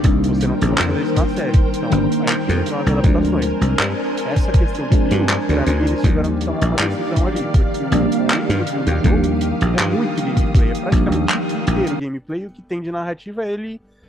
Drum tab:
HH |xxxxx-xxxxxxxxxx|xxxxx-xxxxxxxxxx|xxxxx-xxxxxxxxxx|xxxxx-xxxxxxxxxx|
CP |----x-------x---|----x-------x---|----x-------x---|----x-------x---|
BD |o-----o-o-------|o------oo-o-----|o-----o-o-------|o------oo-o-----|